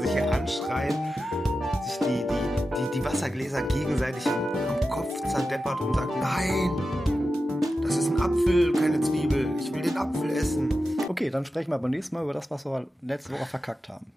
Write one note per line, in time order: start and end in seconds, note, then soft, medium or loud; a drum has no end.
0.04 0.49 D#2 loud
0.04 0.29 G3 loud
0.04 0.39 D4 medium
0.04 0.39 F4 medium
0.04 0.29 F4 loud
0.04 0.39 G4 medium
0.04 0.39 A#4 medium
0.04 0.29 A#4 loud
0.04 0.36 D#5 loud
0.04 open hi-hat medium
0.04 muted conga soft
0.04 high conga medium
0.19 closed hi-hat medium
0.19 low conga medium
0.33 0.64 F5 loud
0.33 kick loud
0.33 closed hi-hat loud
0.33 muted conga soft
0.47 0.92 D4 medium
0.47 0.92 F4 medium
0.47 0.92 G4 medium
0.47 0.92 A#4 medium
0.47 closed hi-hat soft
0.61 1.21 G5 loud
0.61 closed hi-hat medium
0.61 muted conga soft
0.76 0.86 D#2 loud
0.76 closed hi-hat soft
0.76 high conga medium
0.89 1.11 D#3 medium
0.89 snare loud
0.89 muted conga soft
1.04 closed hi-hat soft
1.17 1.64 A#5 loud
1.17 closed hi-hat medium
1.17 muted conga soft
1.17 high conga medium
1.17 low conga medium
1.31 1.43 F2 medium
1.31 1.68 D4 medium
1.31 1.69 F4 medium
1.31 1.69 G4 medium
1.31 1.69 A#4 medium
1.31 closed hi-hat soft
1.45 1.68 D2 loud
1.45 kick loud
1.45 closed hi-hat medium
1.45 muted conga soft
1.60 1.71 A#3 loud
1.60 1.71 G4 medium
1.60 1.71 D5 loud
1.60 1.77 A5 loud
1.73 2.05 G5 loud
1.73 kick medium
1.73 closed hi-hat medium
1.73 muted conga soft
1.73 high conga medium
1.88 1.99 A#3 medium
1.88 1.99 G4 medium
1.88 1.99 D5 medium
1.88 closed hi-hat medium
2.01 2.27 D4 medium
2.01 2.28 F4 medium
2.01 2.29 G4 medium
2.01 2.30 A#4 loud
2.01 2.59 D5 medium
2.01 snare loud
2.01 muted conga soft
2.15 closed hi-hat soft
2.15 high conga medium
2.29 2.74 G1 loud
2.29 2.53 B3 loud
2.29 2.63 D4 medium
2.29 2.63 F4 medium
2.29 2.53 G4 loud
2.29 2.63 A4 medium
2.29 2.63 B4 medium
2.29 2.53 D5 loud
2.29 open hi-hat medium
2.29 high conga medium
2.44 closed hi-hat medium
2.44 low conga medium
2.57 kick loud
2.57 closed hi-hat loud
2.57 muted conga soft
2.71 3.16 D4 medium
2.71 3.16 F4 medium
2.71 3.16 A4 medium
2.71 3.16 B4 loud
2.85 closed hi-hat medium
2.85 muted conga soft
3.00 3.11 G1 loud
3.00 closed hi-hat soft
3.00 high conga medium
3.13 3.36 G2 medium
3.13 snare loud
3.29 closed hi-hat soft
3.41 closed hi-hat medium
3.41 muted conga soft
3.41 high conga medium
3.41 low conga medium
3.56 3.67 B1 medium
3.56 3.93 D4 medium
3.56 3.93 F4 medium
3.56 3.93 A4 medium
3.56 3.93 B4 loud
3.56 closed hi-hat soft
3.70 3.92 G1 medium
3.70 kick loud
3.70 closed hi-hat medium
3.84 3.96 B3 medium
3.84 3.96 G4 loud
3.84 3.96 D5 loud
3.84 closed hi-hat soft
3.98 kick medium
3.98 closed hi-hat medium
3.98 muted conga soft
3.98 high conga medium
4.12 4.24 B3 medium
4.12 4.23 G4 medium
4.12 4.23 D5 medium
4.12 closed hi-hat medium
4.25 4.63 D4 loud
4.25 4.63 F4 loud
4.25 4.64 A4 loud
4.25 4.64 B4 loud
4.25 snare loud
4.40 high conga medium
4.53 4.76 C#2 medium
4.53 4.77 B3 loud
4.53 4.77 G4 loud
4.53 4.77 D5 loud
4.53 4.84 D5 medium
4.53 open hi-hat medium
4.53 muted conga soft
4.53 high conga medium
4.68 closed hi-hat medium
4.68 low conga medium
4.81 5.04 C2 loud
4.81 5.12 E5 loud
4.81 kick loud
4.81 closed hi-hat loud
4.81 muted conga soft
4.96 5.40 D4 medium
4.96 5.41 E4 medium
4.96 5.41 G4 medium
4.96 5.41 A4 medium
4.96 closed hi-hat soft
5.10 5.68 G5 loud
5.10 closed hi-hat medium
5.25 5.35 C2 loud
5.25 closed hi-hat medium
5.25 high conga medium
5.38 5.60 C3 medium
5.38 snare loud
5.38 muted conga soft
5.65 6.11 C6 loud
5.65 closed hi-hat medium
5.65 muted conga soft
5.65 high conga medium
5.65 low conga medium
5.80 5.91 A2 medium
5.80 6.17 D4 medium
5.80 6.17 E4 medium
5.80 6.17 G4 medium
5.80 6.17 A4 medium
5.80 closed hi-hat soft
5.94 6.06 C3 loud
5.94 kick loud
5.94 high tom medium
6.08 6.20 A3 medium
6.08 6.20 G4 loud
6.08 6.20 D5 loud
6.08 6.25 A5 loud
6.21 6.33 C3 loud
6.21 6.53 G5 loud
6.21 mid tom medium
6.21 muted conga soft
6.21 high conga medium
6.36 6.47 C2 loud
6.36 6.47 A3 medium
6.36 6.48 G4 medium
6.36 6.47 D5 medium
6.36 mid tom medium
6.49 6.62 D2 medium
6.49 6.87 D4 medium
6.49 6.87 E4 medium
6.49 6.88 G4 medium
6.49 6.88 A4 loud
6.49 7.06 C6 medium
6.49 mid tom medium
6.49 muted conga soft
6.64 6.75 C2 medium
6.64 high conga medium
6.77 7.14 B3 loud
6.77 7.14 A4 medium
6.77 7.14 D5 loud
6.77 floor tom loud
6.77 high conga medium
6.77 low conga medium
6.92 7.03 C2 loud
6.92 floor tom loud
6.92 low conga medium
7.05 7.28 D2 loud
7.05 7.64 D4 loud
7.05 kick loud
7.05 closed hi-hat loud
7.05 muted conga soft
7.20 7.57 B3 medium
7.20 7.57 E4 medium
7.20 7.57 F4 medium
7.20 7.58 A4 medium
7.34 closed hi-hat medium
7.34 muted conga soft
7.49 7.59 D3 loud
7.49 closed hi-hat soft
7.49 high conga medium
7.62 8.20 E4 loud
7.62 snare loud
7.62 muted conga soft
7.77 7.87 D2 medium
7.77 closed hi-hat soft
7.89 8.12 D3 medium
7.89 8.35 B3 medium
7.89 8.35 E4 medium
7.89 8.35 F4 medium
7.89 8.36 G4 loud
7.89 closed hi-hat medium
7.89 high conga medium
7.89 low conga medium
8.05 closed hi-hat soft
8.18 8.40 D2 loud
8.18 8.77 F4 loud
8.18 kick loud
8.18 closed hi-hat medium
8.18 muted conga soft
8.33 closed hi-hat soft
8.46 8.68 D2 loud
8.46 kick medium
8.46 closed hi-hat medium
8.46 muted conga soft
8.46 high conga medium
8.61 closed hi-hat medium
8.73 9.02 B3 medium
8.73 9.33 D#4 loud
8.73 9.02 E4 medium
8.73 9.01 F4 medium
8.73 9.01 G4 medium
8.73 snare loud
8.73 muted conga soft
8.88 9.00 F2 loud
8.88 high conga medium
9.02 9.14 D#2 loud
9.02 9.36 A#3 medium
9.02 9.36 D4 medium
9.02 9.36 F4 medium
9.02 9.36 G4 medium
9.02 open hi-hat medium
9.02 high conga medium
9.02 low conga medium
9.17 9.27 E2 loud
9.17 closed hi-hat medium
9.17 low conga medium
9.30 9.53 D#2 loud
9.30 9.61 D4 loud
9.30 kick loud
9.30 closed hi-hat medium
9.30 muted conga soft
9.44 9.82 A#3 medium
9.44 9.82 D4 medium
9.44 9.82 F4 medium
9.44 9.82 G4 medium
9.58 9.87 C4 loud
9.58 closed hi-hat medium
9.58 muted conga soft
9.73 9.84 D#3 loud
9.73 closed hi-hat soft
9.73 high conga medium
9.86 10.17 C4 medium
9.86 snare loud
10.01 10.12 D#2 loud
10.14 10.37 D#3 medium
10.14 10.60 A#3 medium
10.14 10.60 D4 medium
10.14 10.45 D4 medium
10.14 10.60 F4 medium
10.14 10.21 G#4 medium
10.14 closed hi-hat medium
10.14 muted conga soft
10.14 high conga medium
10.14 low conga medium
10.21 10.63 A4 medium
10.30 closed hi-hat soft
10.42 10.65 F2 loud
10.42 10.99 D#4 loud
10.42 kick loud
10.42 closed hi-hat medium
10.42 muted conga soft
10.57 closed hi-hat soft
10.71 10.93 F2 medium
10.71 kick medium
10.71 closed hi-hat medium
10.71 muted conga soft
10.71 high conga medium
10.85 closed hi-hat medium
10.98 11.08 A#3 loud
10.98 11.08 D4 medium
10.98 11.08 F4 medium
10.98 11.08 G4 loud
10.98 snare loud
10.98 muted conga soft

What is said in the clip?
sich hier anschreit. sich die, die, die, die Wassergläser gegenseitig am, am Kopf zerdeppert und sagt, nein, das ist ein Apfel, keine Zwiebel. Ich will den Apfel essen. Okay, dann sprechen wir beim nächsten Mal über das, was wir letzte Woche verkackt haben.